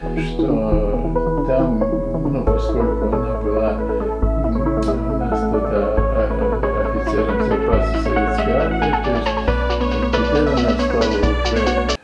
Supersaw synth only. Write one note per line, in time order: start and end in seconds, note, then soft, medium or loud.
2.47 2.74 C#5 loud
2.80 3.07 B4 medium
3.13 3.40 C#5 medium
3.46 3.72 C#5 medium
3.78 3.96 B4 medium
4.00 4.18 A4 medium
4.22 4.49 E5 medium
4.55 4.82 C#5 medium
4.88 5.15 E5 medium
5.21 5.48 F#5 medium
5.54 5.71 D5 medium
5.75 5.93 C#5 medium
5.97 6.24 C#5 loud
6.30 6.57 B4 medium
6.63 6.90 C#5 medium
6.96 7.23 C#5 medium
7.29 7.47 B4 medium
7.51 7.69 A4 medium
7.73 7.99 E5 loud
8.05 8.32 C#5 medium
8.38 8.65 E5 medium
8.71 8.98 F#5 medium
9.04 9.22 D5 medium
9.26 9.44 C#5 medium
9.48 9.75 D5 loud
9.81 10.08 C#5 medium
10.14 10.40 D5 medium
10.46 10.73 E5 medium
10.79 10.97 C#5 medium
11.01 11.19 B4 medium
11.23 11.50 D5 loud
11.56 11.83 C#5 medium
11.88 11.96 D5 medium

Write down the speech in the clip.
что там, ну, поскольку она была у нас тогда а, а, офицером запаса советской армии, то есть теперь она стала уже